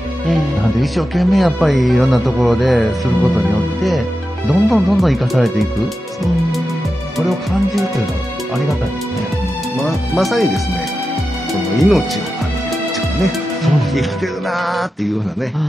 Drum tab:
HH |----------------|----------------|xxxxxxxxxxxxxxxx|xxxxxxxxxxxxxxxx|
BD |----------------|----------------|o---o---o---o---|o---o---o---o---|

HH |xxxxxxxxxxxxxxxx|xxxxxxxx--------|
BD |o---o---o---o---|o---o-----------|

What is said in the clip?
ええなんで一生懸命やっぱりいろんなところですることによって、どんどんどんどん生かされていく。これを感じるというのはありがたいですね。ままさにですね、この命を感じるっていうかね、生きてるなーっていうようなね